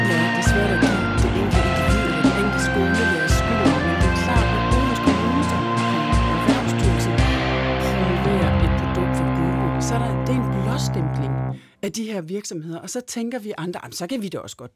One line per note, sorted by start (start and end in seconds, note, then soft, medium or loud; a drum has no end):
0.00 0.26 A#2 medium
0.00 0.11 F3 medium
0.00 7.15 F3 medium
0.00 1.51 D4 medium
0.00 0.12 F4 medium
0.00 1.51 A#4 medium
0.00 7.15 C5 medium
0.00 0.48 A#5 loud
0.10 1.50 A#2 medium
0.10 1.51 D3 medium
0.10 1.53 F3 medium
0.10 1.51 A#3 medium
0.10 1.55 F4 medium
0.10 open hi-hat medium
0.10 maracas medium
0.46 0.96 A#1 medium
0.46 0.82 G5 medium
0.46 kick medium
0.46 open hi-hat soft
0.46 maracas medium
0.82 1.15 F5 medium
0.82 snare loud
0.82 open hi-hat medium
0.82 maracas medium
0.99 1.49 G1 medium
1.18 kick medium
1.18 open hi-hat soft
1.18 maracas medium
1.52 1.86 F1 loud
1.52 2.93 F3 medium
1.52 2.93 G3 medium
1.52 4.33 C4 medium
1.52 2.95 C4 medium
1.52 2.96 F4 loud
1.52 4.33 G4 medium
1.52 1.89 E5 loud
1.52 kick medium
1.52 open hi-hat medium
1.52 maracas medium
1.88 2.61 F5 loud
1.88 kick medium
1.88 open hi-hat soft
1.88 maracas medium
2.24 2.73 C2 medium
2.24 snare loud
2.24 open hi-hat medium
2.24 maracas medium
2.59 3.27 G5 loud
2.59 open hi-hat soft
2.59 maracas medium
2.77 3.09 F2 medium
2.94 4.33 F3 medium
2.94 4.34 G3 medium
2.94 4.37 C4 medium
2.94 4.35 F4 medium
2.94 open hi-hat medium
2.94 maracas medium
3.30 3.79 F1 medium
3.30 3.67 E5 medium
3.30 kick medium
3.30 open hi-hat soft
3.30 maracas medium
3.65 3.70 D5 medium
3.65 snare loud
3.65 open hi-hat medium
3.65 maracas medium
3.73 3.79 C5 medium
3.80 4.32 F2 medium
3.80 4.00 D5 medium
4.00 6.45 C5 medium
4.00 kick medium
4.00 open hi-hat soft
4.00 maracas medium
4.35 4.68 A#1 loud
4.35 5.75 A#2 medium
4.35 5.75 D3 medium
4.35 5.75 F3 medium
4.35 5.76 A#3 medium
4.35 7.16 D4 medium
4.35 5.76 F4 medium
4.35 7.15 A#4 medium
4.35 kick loud
4.35 open hi-hat medium
4.35 maracas medium
4.71 kick medium
4.71 open hi-hat soft
4.71 maracas medium
4.89 maracas soft
5.06 5.56 F2 medium
5.06 snare loud
5.06 open hi-hat medium
5.06 maracas medium
5.42 open hi-hat soft
5.42 maracas medium
5.59 5.92 A#2 medium
5.77 7.16 A#2 medium
5.77 7.16 D3 medium
5.77 7.17 F3 medium
5.77 7.17 A#3 medium
5.77 7.17 F4 medium
5.77 open hi-hat medium
5.77 maracas medium
6.12 6.62 A#1 medium
6.12 kick medium
6.12 open hi-hat soft
6.12 maracas medium
6.48 snare loud
6.48 open hi-hat medium
6.48 maracas medium
6.66 7.15 A#2 medium
6.83 kick medium
6.83 open hi-hat medium
6.83 maracas medium
7.17 11.46 C2 medium
7.17 11.50 C3 medium
7.17 10.76 E3 medium
7.17 11.51 G3 medium
7.17 10.76 C4 medium
7.17 11.51 C4 medium
7.17 11.52 E4 medium
7.17 10.76 G4 medium
7.17 10.76 C5 medium
7.17 kick loud
7.17 crash medium
7.17 maracas medium
8.25 mid tom soft
8.42 floor tom medium
8.60 kick medium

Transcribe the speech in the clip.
Ja, det er svært at give det enkelte individ eller den enkelte skolelærer skylden, men det er klart, når Odense Kommune der penge, når Erhvervsstyrelsen promovere et produkt fra Google, så er der, det er en blåstempling af de her virksomheder, og så tænker vi andre, så kan vi da også godt